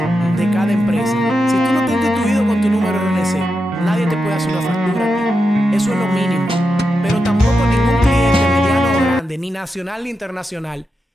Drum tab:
CC |------------|------------|------------|------------|
HH |------------|------------|------------|------------|
SD |------------|------------|------------|------o-----|
T1 |------------|------------|------------|--------o---|
T2 |------------|------------|------------|----------o-|
FT |------------|------------|------------|-----------o|
BD |------------|------------|------------|------------|

CC |x-----------|
HH |--x-x-x-x-x-|
SD |------o-----|
T1 |------------|
T2 |------------|
FT |------------|
BD |o---o-------|